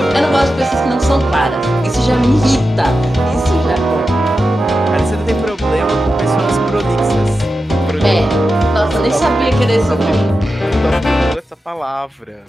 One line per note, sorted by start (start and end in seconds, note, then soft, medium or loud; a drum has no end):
0.00 0.11 G2 medium
0.00 0.10 D3 medium
0.00 0.13 G3 medium
0.00 0.11 G#3 medium
0.00 0.11 A#3 medium
0.00 0.13 C4 medium
0.00 0.11 C#4 medium
0.00 0.13 D#4 medium
0.00 0.11 F#4 medium
0.00 0.13 A#4 medium
0.11 0.41 F#2 medium
0.11 0.31 A#2 medium
0.11 0.32 F#3 medium
0.11 0.58 G#3 medium
0.11 0.33 G#3 medium
0.11 0.58 D4 medium
0.11 0.33 D4 medium
0.11 0.58 F#4 medium
0.11 0.59 A#4 medium
0.11 ride medium
0.29 0.41 D3 medium
0.29 0.41 G#3 medium
0.29 0.41 A#3 medium
0.29 0.41 C#4 medium
0.29 0.42 E4 medium
0.41 0.72 E2 medium
0.41 0.62 A#2 medium
0.41 0.62 F#3 medium
0.41 0.63 G#3 medium
0.41 0.63 D4 medium
0.41 hi-hat pedal medium
0.41 ride medium
0.59 1.01 F4 medium
0.59 1.01 C5 medium
0.59 1.01 D#5 medium
0.59 1.01 G5 loud
0.59 snare soft
0.72 1.02 D#2 medium
0.72 0.89 D#3 medium
0.72 0.92 D#3 soft
0.72 0.89 F3 medium
0.72 0.89 G3 medium
0.72 0.88 G3 medium
0.72 0.92 G3 soft
0.72 0.89 A#3 medium
0.72 0.89 A#3 soft
0.72 0.88 C4 medium
0.72 0.90 C4 medium
0.72 0.93 C4 soft
0.72 0.90 F4 medium
0.72 0.93 F4 soft
0.72 ride medium
0.89 1.18 G3 medium
0.89 1.18 A#3 medium
0.89 1.18 C4 medium
0.89 1.21 D#4 medium
1.01 1.32 D2 medium
1.01 1.19 D#3 soft
1.01 1.23 D#3 medium
1.01 1.19 G3 medium
1.01 1.23 G3 medium
1.01 1.19 A#3 soft
1.01 1.19 C4 soft
1.01 1.23 C4 medium
1.01 1.24 F4 medium
1.01 1.20 G4 medium
1.01 hi-hat pedal medium
1.01 ride medium
1.19 1.32 G3 medium
1.19 1.30 A#3 medium
1.19 1.30 C4 medium
1.19 1.33 F4 medium
1.19 ride soft
1.31 1.62 C2 medium
1.31 1.53 D#3 medium
1.31 1.51 F3 medium
1.31 1.53 G3 medium
1.31 1.49 A#3 medium
1.31 1.49 C4 medium
1.31 1.51 G4 loud
1.31 ride medium
1.35 1.54 C4 medium
1.35 1.54 F4 medium
1.50 1.79 G3 medium
1.50 1.79 A#3 medium
1.50 1.80 C4 medium
1.50 1.81 F4 loud
1.63 1.92 A#1 medium
1.63 1.83 D#3 medium
1.63 1.83 G3 medium
1.63 1.84 C4 medium
1.63 1.84 F4 medium
1.63 hi-hat pedal medium
1.63 ride medium
1.80 1.93 G3 medium
1.80 1.93 A#3 medium
1.80 1.94 C4 medium
1.80 1.93 D#4 medium
1.92 2.22 B1 medium
1.92 2.14 B2 medium
1.92 2.50 D#3 medium
1.92 2.50 F#3 medium
1.92 2.14 F#3 soft
1.92 2.50 A3 medium
1.92 2.14 A3 soft
1.92 2.50 B3 medium
1.92 ride medium
1.97 2.15 D#4 soft
2.12 snare medium
2.23 2.53 G#1 medium
2.23 2.44 B2 medium
2.23 2.45 F#3 medium
2.23 2.45 A3 medium
2.23 2.45 D#4 medium
2.23 hi-hat pedal medium
2.23 ride medium
2.42 2.53 D#3 medium
2.42 2.53 A3 medium
2.42 2.53 B3 medium
2.42 2.54 C#4 medium
2.42 2.54 F#4 medium
2.42 snare soft
2.42 ride soft
2.54 2.83 A1 medium
2.54 2.74 B2 medium
2.54 2.75 F#3 medium
2.54 2.75 A3 medium
2.54 2.76 D#4 medium
2.54 ride medium
2.84 3.14 B1 medium
2.84 3.04 B2 medium
2.84 3.15 D#3 medium
2.84 3.04 F#3 medium
2.84 3.16 A3 medium
2.84 3.05 A3 medium
2.84 3.16 B3 soft
2.84 3.16 C#4 medium
2.84 3.05 D#4 medium
2.84 3.16 F#4 medium
2.84 hi-hat pedal medium
2.84 ride medium
3.03 ride soft
3.14 3.44 E2 medium
3.14 3.32 D#3 medium
3.14 3.32 E3 medium
3.14 3.35 E3 soft
3.14 3.31 G#3 medium
3.14 3.35 G#3 soft
3.14 3.31 B3 loud
3.14 3.36 B3 medium
3.14 3.36 D#4 soft
3.14 ride medium
3.32 3.64 E3 medium
3.32 3.62 G#3 medium
3.32 3.62 B3 medium
3.32 3.64 D#4 loud
3.32 kick medium
3.45 3.75 D#2 medium
3.45 3.65 E3 medium
3.45 3.66 G#3 medium
3.45 3.66 B3 medium
3.45 3.66 D#4 medium
3.45 hi-hat pedal medium
3.45 ride medium
3.63 3.75 D#3 medium
3.63 4.04 E3 medium
3.63 4.04 G#3 medium
3.63 3.75 G#3 medium
3.63 3.75 B3 medium
3.63 4.04 B3 medium
3.63 4.04 D#4 medium
3.63 3.75 E4 medium
3.63 4.05 F#4 medium
3.76 4.05 E2 medium
3.76 3.96 E3 medium
3.76 4.06 E3 medium
3.76 3.96 G#3 medium
3.76 4.05 B3 medium
3.76 3.97 B3 medium
3.76 4.05 D#4 medium
3.76 3.97 D#4 medium
3.76 4.06 F#4 medium
3.76 ride medium
4.06 4.36 F#2 medium
4.06 4.26 E3 medium
4.06 4.37 G#3 medium
4.06 4.26 G#3 medium
4.06 4.37 B3 medium
4.06 4.27 B3 medium
4.06 4.37 D#4 medium
4.06 4.27 D#4 medium
4.06 4.37 E4 loud
4.06 hi-hat pedal medium
4.06 ride medium
4.26 ride soft
4.37 4.66 G#2 medium
4.37 4.57 G#2 soft
4.37 4.56 D#3 medium
4.37 4.58 F#3 soft
4.37 4.56 A#3 loud
4.37 4.58 A#3 medium
4.37 4.55 C4 medium
4.37 4.58 C4 medium
4.37 4.56 F#4 loud
4.37 ride medium
4.57 5.13 F#3 medium
4.57 5.13 C4 medium
4.57 5.13 D#4 loud
4.57 5.13 G#4 loud
4.67 4.97 F#2 medium
4.67 4.87 G#2 medium
4.67 4.88 F#3 medium
4.67 4.88 A#3 medium
4.67 4.88 C4 medium
4.67 hi-hat pedal medium
4.67 ride medium
4.86 5.26 G#3 medium
4.86 5.26 A#3 medium
4.86 5.26 C4 medium
4.86 5.26 D#4 medium
4.86 5.27 F#4 medium
4.86 ride soft
4.98 5.27 D#2 medium
4.98 5.17 G#2 medium
4.98 5.18 F#3 medium
4.98 5.18 A#3 medium
4.98 5.19 C4 medium
4.98 ride medium
5.27 5.45 D2 medium
5.27 5.48 G#2 medium
5.27 5.48 F#3 medium
5.27 5.44 G#3 soft
5.27 5.45 A#3 medium
5.27 5.48 A#3 medium
5.27 5.45 C4 medium
5.27 5.49 C4 medium
5.27 5.45 D#4 soft
5.27 5.46 F#4 medium
5.27 hi-hat pedal medium
5.27 ride medium
5.46 muted upright bass stroke soft
5.46 ride soft
5.58 5.88 C#2 medium
5.58 5.77 C#3 soft
5.58 5.76 D#3 medium
5.58 5.78 F3 soft
5.58 5.76 F3 medium
5.58 5.76 G#3 medium
5.58 5.79 C4 soft
5.58 5.76 C4 medium
5.58 5.79 D#4 medium
5.58 ride medium
5.78 6.05 F3 medium
5.78 6.05 G#3 medium
5.78 6.05 C4 medium
5.78 6.05 D#4 loud
5.89 6.18 C2 medium
5.89 6.08 C#3 medium
5.89 6.08 F3 medium
5.89 6.09 C4 medium
5.89 6.09 D#4 medium
5.89 snare soft
5.89 hi-hat pedal medium
5.89 ride medium
6.06 6.46 G#3 medium
6.06 6.20 G#3 medium
6.06 6.46 C4 medium
6.06 6.19 C4 medium
6.06 6.47 C#4 medium
6.06 6.47 D#4 medium
6.06 6.20 D#4 medium
6.06 6.47 F4 medium
6.06 6.20 F4 medium
6.06 kick medium
6.18 6.48 A#1 medium
6.18 6.38 C#3 soft
6.18 6.38 D#3 loud
6.18 6.39 F3 medium
6.18 6.38 G#3 medium
6.18 6.38 C4 medium
6.18 6.39 C4 medium
6.18 6.38 G4 loud
6.18 ride medium
6.22 6.40 D#4 medium
6.38 6.68 G#3 medium
6.38 6.68 C4 medium
6.38 6.68 D#4 medium
6.38 6.69 F4 loud
6.38 snare soft
6.49 6.79 C2 medium
6.49 6.68 C#3 medium
6.49 6.69 F3 medium
6.49 6.65 G#3 medium
6.49 6.65 C4 medium
6.49 6.69 C4 medium
6.49 6.66 C#4 soft
6.49 6.66 D#4 medium
6.49 6.69 D#4 medium
6.49 6.66 F4 medium
6.49 hi-hat pedal medium
6.49 ride medium
6.68 6.80 F3 medium
6.68 6.80 G#3 medium
6.68 6.79 C4 medium
6.68 6.80 D#4 medium
6.68 ride soft
6.79 7.09 A#1 medium
6.79 6.98 A#2 soft
6.79 7.37 F3 medium
6.79 6.99 G#3 soft
6.79 7.37 G#3 medium
6.79 7.37 A#3 medium
6.79 7.37 C4 medium
6.79 6.99 C#4 soft
6.79 7.00 F4 soft
6.79 ride medium
6.97 7.08 G#3 medium
6.97 7.08 A#3 medium
6.97 7.09 C4 medium
6.97 7.09 C#4 medium
6.97 7.09 F4 medium
6.97 ride medium
7.09 7.39 G#1 medium
7.09 7.29 A#2 medium
7.09 7.29 G#3 medium
7.09 7.30 C#4 medium
7.09 7.30 F4 medium
7.09 hi-hat pedal medium
7.09 ride medium
7.27 ride soft
7.39 7.70 D#2 medium
7.39 7.59 D#3 medium
7.39 7.59 C#4 medium
7.39 7.60 G4 medium
7.39 7.60 C5 medium
7.39 ride medium
7.69 8.00 F2 medium
7.69 7.89 D#3 medium
7.69 7.86 G3 medium
7.69 7.86 A#3 medium
7.69 7.87 C4 medium
7.69 7.89 C#4 medium
7.69 7.87 C#4 medium
7.69 7.87 F4 medium
7.69 7.89 G4 medium
7.69 7.90 C5 medium
7.69 hi-hat pedal soft
7.69 ride medium
7.89 ride medium
7.99 8.30 G#2 medium
7.99 8.17 D#3 medium
7.99 8.16 G3 medium
7.99 8.19 G#3 medium
7.99 8.16 G#3 medium
7.99 8.17 A#3 medium
7.99 8.16 A#3 medium
7.99 8.17 C4 medium
7.99 8.20 C4 medium
7.99 8.17 C4 medium
7.99 8.17 D#4 medium
7.99 8.17 G4 medium
7.99 8.20 G4 medium
7.99 8.21 A#4 medium
7.99 ride medium
8.17 8.48 G3 medium
8.17 8.46 A#3 medium
8.17 8.47 C4 medium
8.17 8.46 D#4 loud
8.17 kick medium
8.30 8.60 G2 loud
8.30 8.46 G#3 medium
8.30 8.50 G#3 medium
8.30 8.47 A#3 soft
8.30 8.47 C4 medium
8.30 8.50 C4 medium
8.30 8.47 D#4 soft
8.30 8.47 G4 medium
8.30 8.51 G4 medium
8.30 8.51 A#4 medium
8.30 hi-hat pedal medium
8.30 ride medium
8.47 8.78 A#3 medium
8.47 8.80 C4 medium
8.47 8.80 D#4 medium
8.47 8.78 F4 loud
8.47 ride soft
8.60 8.90 D#2 medium
8.60 8.80 G#3 medium
8.60 8.80 C4 medium
8.60 8.81 G4 medium
8.60 8.81 A#4 medium
8.60 ride medium
8.79 8.88 G3 medium
8.79 8.88 A#3 medium
8.79 8.89 D4 medium
8.79 8.89 F4 medium
8.89 9.20 C2 medium
8.89 9.10 G3 medium
8.89 9.10 G#3 medium
8.89 9.08 A#3 medium
8.89 9.07 C4 medium
8.89 9.10 C4 medium
8.89 9.10 D#4 medium
8.89 9.11 G4 medium
8.89 9.11 A#4 medium
8.89 hi-hat pedal medium
8.89 ride medium
9.08 9.20 D#3 medium
9.08 9.20 A#3 medium
9.08 9.20 C4 medium
9.08 9.20 G4 medium
9.08 ride soft
9.19 9.50 C#2 medium
9.19 9.40 C#3 soft
9.19 9.41 F3 soft
9.19 9.48 G#3 loud
9.19 9.48 B3 medium
9.19 9.41 B3 soft
9.19 9.48 D#4 loud
9.19 9.48 F4 loud
9.19 ride medium
9.23 9.42 D#4 medium
9.49 9.81 G#2 medium
9.49 9.71 C#3 medium
9.49 9.67 F3 medium
9.49 9.71 F3 medium
9.49 9.67 G#3 medium
9.49 9.67 B3 medium
9.49 9.71 B3 medium
9.49 9.67 C#4 medium
9.49 hi-hat pedal medium
9.49 ride medium
9.53 9.71 D#4 medium
9.67 10.08 G3 medium
9.67 10.07 A3 medium
9.67 10.07 C4 medium
9.67 10.07 D#4 medium
9.67 ride soft
9.80 10.00 F2 medium
9.80 10.11 F2 medium
9.80 10.01 D#3 medium
9.80 10.01 A3 medium
9.80 10.02 D4 medium
9.99 10.39 A3 medium
9.99 10.39 C4 medium
9.99 10.39 D4 medium
9.99 10.40 D#4 medium
9.99 10.40 G4 medium
9.99 snare soft
10.11 10.31 F2 medium
10.11 10.41 G2 medium
10.11 10.31 D#3 medium
10.11 10.31 A3 medium
10.11 10.32 D4 medium
10.11 snare medium
10.11 hi-hat pedal medium
10.29 floor tom medium
10.40 10.71 A#1 medium
10.40 10.61 A#3 soft
10.40 10.61 D4 soft
10.40 10.61 A4 soft
10.40 10.62 C5 medium
10.40 kick medium
10.40 crash medium
10.60 10.72 A2 medium
10.60 10.71 C3 medium
10.60 10.71 D#3 medium
10.60 10.71 G3 medium
10.71 11.01 D2 medium
10.71 10.90 C3 medium
10.71 10.90 D3 medium
10.71 10.90 F3 medium
10.71 10.90 A3 medium
10.71 10.91 A#3 medium
10.71 10.92 D4 medium
10.71 10.92 A4 medium
10.71 10.92 C5 medium
10.71 hi-hat pedal medium
10.71 ride medium
10.90 10.96 D3 medium
10.90 10.97 F3 medium
10.90 10.97 A3 medium
10.90 10.97 C4 medium
10.90 kick soft
11.01 11.31 C2 medium
11.01 11.31 F3 medium
11.01 11.31 A3 medium
11.01 11.21 A#3 medium
11.01 11.31 C4 medium
11.01 11.22 D4 soft
11.01 11.32 D4 loud
11.01 11.22 A4 soft
11.01 11.23 C5 medium
11.01 ride medium
11.20 11.31 A#3 medium
11.20 11.31 C4 medium
11.20 11.32 D4 medium
11.20 11.32 F4 medium
11.20 11.32 A4 medium
11.20 snare soft
11.31 11.37 A#1 medium
11.31 11.37 D3 medium
11.31 11.37 A#3 soft
11.31 11.37 D4 medium
11.31 11.37 A4 medium
11.31 11.37 C5 medium
11.31 hi-hat pedal soft
11.31 ride medium